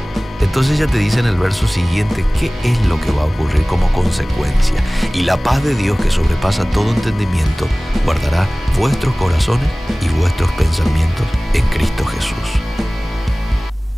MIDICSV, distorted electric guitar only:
0, 0, Header, 1, 2, 480
1, 0, Start_track
1, 0, Key_signature, 4, "major"
1, 0, Tempo, 485437
1, 1600, Time_signature, 4, 2, 24, 8
1, 13545, End_track
2, 0, Start_track
2, 0, Title_t, "Distorted electric guitar"
2, 0, Program_c, 0, 30
2, 391, Note_on_c, 0, 68, 92
2, 393, Note_on_c, 0, 63, 81
2, 403, Note_on_c, 0, 59, 65
2, 706, Note_off_c, 0, 68, 0
2, 707, Note_off_c, 0, 63, 0
2, 712, Note_off_c, 0, 59, 0
2, 870, Note_on_c, 0, 68, 90
2, 875, Note_on_c, 0, 63, 85
2, 880, Note_on_c, 0, 59, 73
2, 1187, Note_off_c, 0, 68, 0
2, 1189, Note_off_c, 0, 63, 0
2, 1192, Note_off_c, 0, 59, 0
2, 1600, Note_on_c, 0, 59, 80
2, 1602, Note_on_c, 0, 63, 84
2, 1607, Note_on_c, 0, 68, 98
2, 1914, Note_off_c, 0, 59, 0
2, 1915, Note_off_c, 0, 63, 0
2, 1917, Note_off_c, 0, 68, 0
2, 2320, Note_on_c, 0, 68, 91
2, 2328, Note_on_c, 0, 63, 81
2, 2332, Note_on_c, 0, 59, 82
2, 2635, Note_off_c, 0, 68, 0
2, 2639, Note_off_c, 0, 63, 0
2, 2641, Note_off_c, 0, 59, 0
2, 2796, Note_on_c, 0, 68, 83
2, 2806, Note_on_c, 0, 63, 79
2, 2808, Note_on_c, 0, 59, 76
2, 3114, Note_off_c, 0, 68, 0
2, 3119, Note_off_c, 0, 63, 0
2, 3120, Note_off_c, 0, 59, 0
2, 3522, Note_on_c, 0, 54, 77
2, 3534, Note_on_c, 0, 59, 81
2, 3536, Note_on_c, 0, 63, 87
2, 3838, Note_off_c, 0, 54, 0
2, 3843, Note_off_c, 0, 59, 0
2, 3844, Note_off_c, 0, 63, 0
2, 4246, Note_on_c, 0, 63, 96
2, 4256, Note_on_c, 0, 54, 79
2, 4259, Note_on_c, 0, 59, 82
2, 4560, Note_off_c, 0, 63, 0
2, 4565, Note_off_c, 0, 54, 0
2, 4567, Note_off_c, 0, 59, 0
2, 4713, Note_on_c, 0, 63, 91
2, 4717, Note_on_c, 0, 59, 81
2, 4729, Note_on_c, 0, 54, 72
2, 5034, Note_off_c, 0, 63, 0
2, 5036, Note_off_c, 0, 59, 0
2, 5042, Note_off_c, 0, 54, 0
2, 5434, Note_on_c, 0, 54, 77
2, 5444, Note_on_c, 0, 59, 92
2, 5451, Note_on_c, 0, 63, 94
2, 5755, Note_off_c, 0, 54, 0
2, 5759, Note_off_c, 0, 59, 0
2, 5763, Note_off_c, 0, 63, 0
2, 6169, Note_on_c, 0, 59, 89
2, 6172, Note_on_c, 0, 63, 94
2, 6182, Note_on_c, 0, 54, 79
2, 6482, Note_off_c, 0, 59, 0
2, 6483, Note_off_c, 0, 63, 0
2, 6489, Note_off_c, 0, 54, 0
2, 6638, Note_on_c, 0, 63, 84
2, 6647, Note_on_c, 0, 59, 75
2, 6650, Note_on_c, 0, 54, 74
2, 6956, Note_off_c, 0, 63, 0
2, 6961, Note_off_c, 0, 59, 0
2, 6962, Note_off_c, 0, 54, 0
2, 7364, Note_on_c, 0, 59, 95
2, 7368, Note_on_c, 0, 64, 92
2, 7379, Note_on_c, 0, 68, 97
2, 7613, Note_off_c, 0, 68, 0
2, 7614, Note_off_c, 0, 59, 0
2, 7615, Note_off_c, 0, 64, 0
2, 7617, Note_on_c, 0, 68, 92
2, 7618, Note_on_c, 0, 59, 74
2, 7619, Note_on_c, 0, 64, 74
2, 7855, Note_off_c, 0, 59, 0
2, 7859, Note_on_c, 0, 59, 75
2, 7862, Note_off_c, 0, 64, 0
2, 7866, Note_off_c, 0, 68, 0
2, 7866, Note_on_c, 0, 64, 78
2, 7870, Note_on_c, 0, 68, 94
2, 8096, Note_off_c, 0, 59, 0
2, 8097, Note_off_c, 0, 64, 0
2, 8099, Note_off_c, 0, 68, 0
2, 8100, Note_on_c, 0, 59, 85
2, 8101, Note_on_c, 0, 64, 94
2, 8103, Note_on_c, 0, 68, 94
2, 8326, Note_off_c, 0, 68, 0
2, 8327, Note_off_c, 0, 59, 0
2, 8338, Note_on_c, 0, 68, 109
2, 8339, Note_on_c, 0, 59, 98
2, 8340, Note_off_c, 0, 64, 0
2, 8344, Note_on_c, 0, 64, 102
2, 8561, Note_off_c, 0, 59, 0
2, 8567, Note_off_c, 0, 68, 0
2, 8573, Note_on_c, 0, 59, 80
2, 8579, Note_off_c, 0, 64, 0
2, 8579, Note_on_c, 0, 68, 93
2, 8582, Note_on_c, 0, 64, 90
2, 8801, Note_off_c, 0, 59, 0
2, 8805, Note_off_c, 0, 64, 0
2, 8805, Note_off_c, 0, 68, 0
2, 8809, Note_on_c, 0, 64, 83
2, 8813, Note_on_c, 0, 59, 72
2, 8817, Note_on_c, 0, 68, 86
2, 9034, Note_off_c, 0, 59, 0
2, 9046, Note_on_c, 0, 59, 86
2, 9047, Note_off_c, 0, 68, 0
2, 9057, Note_off_c, 0, 64, 0
2, 9059, Note_on_c, 0, 68, 101
2, 9061, Note_on_c, 0, 64, 83
2, 9273, Note_off_c, 0, 59, 0
2, 9279, Note_off_c, 0, 68, 0
2, 9285, Note_on_c, 0, 59, 95
2, 9290, Note_on_c, 0, 68, 95
2, 9292, Note_off_c, 0, 64, 0
2, 9296, Note_on_c, 0, 64, 91
2, 9507, Note_off_c, 0, 59, 0
2, 9519, Note_on_c, 0, 59, 85
2, 9520, Note_off_c, 0, 64, 0
2, 9520, Note_off_c, 0, 68, 0
2, 9524, Note_on_c, 0, 64, 92
2, 9532, Note_on_c, 0, 68, 89
2, 9746, Note_off_c, 0, 59, 0
2, 9751, Note_off_c, 0, 68, 0
2, 9757, Note_off_c, 0, 64, 0
2, 9758, Note_on_c, 0, 59, 77
2, 9761, Note_on_c, 0, 64, 82
2, 9763, Note_on_c, 0, 68, 97
2, 9982, Note_off_c, 0, 59, 0
2, 9989, Note_off_c, 0, 68, 0
2, 9991, Note_off_c, 0, 64, 0
2, 9994, Note_on_c, 0, 59, 78
2, 9995, Note_on_c, 0, 64, 92
2, 10000, Note_on_c, 0, 68, 90
2, 10229, Note_off_c, 0, 59, 0
2, 10234, Note_off_c, 0, 68, 0
2, 10240, Note_off_c, 0, 64, 0
2, 10241, Note_on_c, 0, 59, 93
2, 10244, Note_on_c, 0, 64, 91
2, 10246, Note_on_c, 0, 68, 102
2, 10470, Note_off_c, 0, 59, 0
2, 10477, Note_off_c, 0, 68, 0
2, 10480, Note_off_c, 0, 64, 0
2, 10482, Note_on_c, 0, 59, 84
2, 10484, Note_on_c, 0, 64, 84
2, 10489, Note_on_c, 0, 68, 88
2, 10704, Note_off_c, 0, 59, 0
2, 10712, Note_off_c, 0, 68, 0
2, 10714, Note_off_c, 0, 64, 0
2, 10716, Note_on_c, 0, 59, 86
2, 10718, Note_on_c, 0, 64, 94
2, 10724, Note_on_c, 0, 68, 85
2, 10943, Note_off_c, 0, 59, 0
2, 10944, Note_off_c, 0, 68, 0
2, 10950, Note_off_c, 0, 64, 0
2, 10954, Note_on_c, 0, 64, 90
2, 10955, Note_on_c, 0, 59, 80
2, 10956, Note_on_c, 0, 68, 84
2, 11183, Note_off_c, 0, 59, 0
2, 11184, Note_off_c, 0, 68, 0
2, 11201, Note_off_c, 0, 64, 0
2, 11202, Note_on_c, 0, 61, 99
2, 11205, Note_on_c, 0, 64, 96
2, 11212, Note_on_c, 0, 69, 103
2, 11446, Note_off_c, 0, 61, 0
2, 11448, Note_off_c, 0, 64, 0
2, 11450, Note_on_c, 0, 61, 85
2, 11451, Note_off_c, 0, 69, 0
2, 11452, Note_on_c, 0, 64, 80
2, 11455, Note_on_c, 0, 69, 93
2, 11684, Note_off_c, 0, 61, 0
2, 11688, Note_on_c, 0, 61, 75
2, 11692, Note_off_c, 0, 69, 0
2, 11694, Note_off_c, 0, 64, 0
2, 11696, Note_on_c, 0, 69, 84
2, 11698, Note_on_c, 0, 64, 81
2, 11927, Note_off_c, 0, 61, 0
2, 11931, Note_on_c, 0, 61, 85
2, 11938, Note_off_c, 0, 64, 0
2, 11941, Note_off_c, 0, 69, 0
2, 11942, Note_on_c, 0, 64, 91
2, 11945, Note_on_c, 0, 69, 89
2, 12164, Note_off_c, 0, 61, 0
2, 12168, Note_off_c, 0, 69, 0
2, 12172, Note_off_c, 0, 64, 0
2, 12175, Note_on_c, 0, 61, 86
2, 12176, Note_on_c, 0, 64, 98
2, 12180, Note_on_c, 0, 69, 100
2, 12397, Note_off_c, 0, 61, 0
2, 12402, Note_off_c, 0, 69, 0
2, 12408, Note_off_c, 0, 64, 0
2, 12408, Note_on_c, 0, 61, 83
2, 12412, Note_on_c, 0, 64, 87
2, 12413, Note_on_c, 0, 69, 94
2, 12633, Note_off_c, 0, 61, 0
2, 12644, Note_off_c, 0, 64, 0
2, 12645, Note_off_c, 0, 69, 0
2, 12645, Note_on_c, 0, 61, 75
2, 12648, Note_on_c, 0, 64, 88
2, 12657, Note_on_c, 0, 69, 83
2, 12879, Note_off_c, 0, 61, 0
2, 12890, Note_off_c, 0, 69, 0
2, 12891, Note_on_c, 0, 61, 80
2, 12893, Note_off_c, 0, 64, 0
2, 12897, Note_on_c, 0, 64, 93
2, 12902, Note_on_c, 0, 69, 91
2, 13119, Note_off_c, 0, 69, 0
2, 13120, Note_off_c, 0, 61, 0
2, 13126, Note_off_c, 0, 64, 0
2, 13130, Note_on_c, 0, 64, 107
2, 13131, Note_on_c, 0, 69, 103
2, 13132, Note_on_c, 0, 61, 98
2, 13353, Note_off_c, 0, 61, 0
2, 13361, Note_off_c, 0, 69, 0
2, 13365, Note_on_c, 0, 61, 83
2, 13368, Note_off_c, 0, 64, 0
2, 13372, Note_on_c, 0, 64, 86
2, 13373, Note_on_c, 0, 69, 92
2, 13545, Note_off_c, 0, 61, 0
2, 13545, Note_off_c, 0, 64, 0
2, 13545, Note_off_c, 0, 69, 0
2, 13545, End_track
0, 0, End_of_file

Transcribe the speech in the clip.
entonces ya te dice en el verso siguiente qué es lo que va a ocurrir como consecuencia. Y la paz de Dios que sobrepasa todo entendimiento guardará vuestros corazones y vuestros pensamientos en Cristo Jesús.